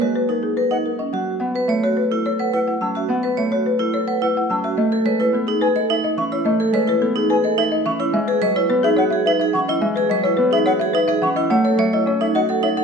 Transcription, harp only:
0.00 1.11 F#3 soft
0.00 1.43 G#3 medium
0.00 1.43 A#3 medium
1.13 2.80 F#3 medium
1.40 3.07 B3 medium
1.68 3.37 A3 medium
2.81 4.48 F#3 medium
3.08 5.31 B3 medium
3.38 4.76 A3 medium
4.50 4.80 F#3 medium
4.77 6.43 A3 medium
5.05 6.71 G#3 medium
5.33 7.00 B3 medium
6.17 7.84 E3 medium
6.45 8.16 A3 medium
6.73 8.12 G#3 medium
7.01 8.68 B3 medium
7.85 8.16 E3 medium
8.13 9.80 G#3 medium
8.41 10.09 F#3 medium
8.69 10.37 B3 medium
9.54 11.20 E3 medium
9.81 11.52 G#3 medium
10.10 11.76 F#3 medium
10.38 11.53 B3 medium
11.22 11.52 E3 medium
11.50 12.83 A3 medium
11.77 12.83 F#3 medium
12.06 12.83 C#4 medium

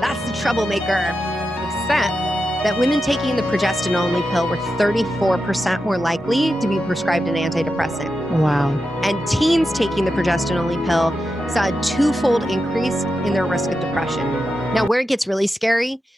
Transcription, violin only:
0.05 0.82 D#5 medium
0.80 1.07 F#5 medium
1.05 1.58 G#5 medium
1.57 2.10 A#5 medium
2.08 2.61 F#5 medium
2.59 3.09 D#5 medium
3.09 3.63 C#5 medium
3.61 4.15 D#5 medium
4.13 4.67 B4 medium
4.65 5.71 A#4 medium
6.25 6.51 A#4 medium
6.50 6.79 B4 soft
6.77 7.28 C#5 soft
7.29 7.81 C#5 soft
7.80 8.85 G#4 medium
8.83 9.35 B4 medium
9.35 10.85 B4 medium
10.87 11.14 A#4 medium
11.13 11.41 G#4 medium
11.40 12.41 F#4 medium
12.42 12.67 A#4 medium
12.67 13.46 A#4 medium
13.44 13.70 G#4 medium
13.69 13.95 F#4 medium
13.96 14.88 A#4 medium

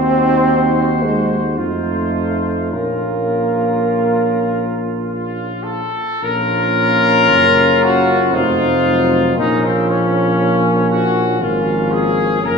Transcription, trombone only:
0.00 1.04 C4 loud
1.03 1.39 G#3 medium
1.59 2.75 A3 medium
2.73 5.64 A#3 medium
6.23 8.35 A#3 medium
8.33 8.85 A3 medium
8.87 9.40 F#3 medium
9.39 11.41 F3 medium
11.42 12.42 F3 medium
12.45 12.57 F3 medium

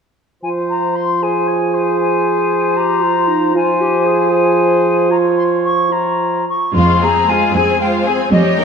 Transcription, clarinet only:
0.43 1.18 F4 soft
1.22 2.79 G#4 soft
2.77 3.03 G4 soft
3.02 3.29 F4 soft
3.28 3.54 D#4 soft
3.54 3.82 F4 medium
3.81 4.07 G4 soft
4.05 4.30 G#4 medium
4.31 5.12 G#4 soft
5.10 5.90 F4 soft
5.91 6.46 F4 soft

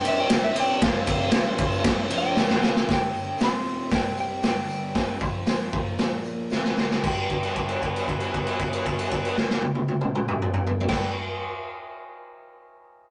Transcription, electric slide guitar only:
0.08 0.19 E5 medium
0.20 0.31 G5 medium
0.33 0.44 G5 medium
0.44 0.56 E5 loud
0.60 0.83 G5 medium
0.84 2.34 F5 loud
2.18 2.69 G5 loud
2.69 2.88 F5 loud
2.93 3.39 G5 medium
3.44 3.95 C6 loud
3.95 4.19 G5 medium
4.20 4.43 G5 medium
4.48 6.50 G5 medium
7.07 10.82 G5 medium
10.89 11.11 G5 medium

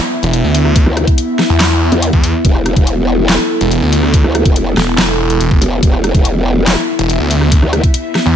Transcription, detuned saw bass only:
0.23 0.42 E1 loud
0.44 0.85 D2 loud
1.50 1.90 E2 loud
2.13 2.33 E2 loud
3.61 3.80 E1 loud
3.82 4.23 D2 medium
4.77 4.97 E1 medium
4.98 5.39 E1 loud
5.40 5.60 E1 loud
6.99 7.18 E1 loud
7.20 7.61 D2 loud
8.26 8.35 E2 loud

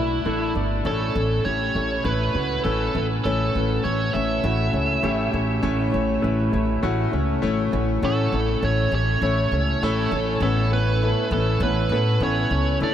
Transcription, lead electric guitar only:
0.00 0.54 E4 medium
0.87 1.48 A4 medium
1.45 2.05 C#5 medium
2.05 2.61 B4 medium
2.64 3.06 A4 medium
3.24 3.86 A4 medium
3.84 4.15 C#5 medium
4.13 5.30 E5 medium
8.05 8.66 A4 medium
8.65 8.94 C#5 medium
8.95 10.10 C#5 medium
9.84 10.42 A4 medium
10.43 10.70 A4 medium
10.73 11.29 B4 loud
11.33 11.60 A4 medium
11.63 12.23 B4 medium
12.23 12.78 C#5 medium
12.84 12.93 D5 loud

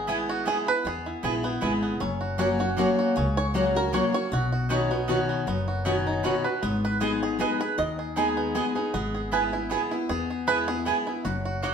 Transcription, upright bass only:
0.00 0.50 G#1 medium
0.85 1.12 E2 medium
1.24 1.56 A#1 medium
1.63 1.95 G#1 medium
2.01 2.82 F#1 medium
3.17 3.98 C#2 medium
4.32 5.13 B1 medium
5.47 6.28 F#1 medium
6.63 7.44 G#1 medium
7.78 8.59 D#2 medium
8.94 9.75 G#1 medium
10.09 10.90 E2 medium
11.25 11.74 F#1 medium

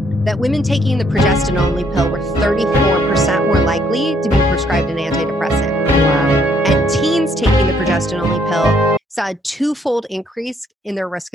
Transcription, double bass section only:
1.18 1.26 C#2 medium
1.58 1.66 C#2 soft
1.97 2.05 C#2 soft
2.36 2.44 C#2 soft
2.75 2.83 C#2 medium
3.15 3.23 C#2 soft
3.54 3.62 C#2 medium
4.32 4.40 C#2 medium
4.72 4.80 C#2 medium
5.11 5.19 C#2 medium
5.50 5.58 C#2 soft
5.89 5.97 C#2 medium
6.29 6.37 C#2 medium
6.68 6.76 C#2 medium
7.47 7.55 G#1 medium
7.85 7.93 G#1 medium
8.25 8.33 G#1 medium
8.64 8.72 G#1 medium

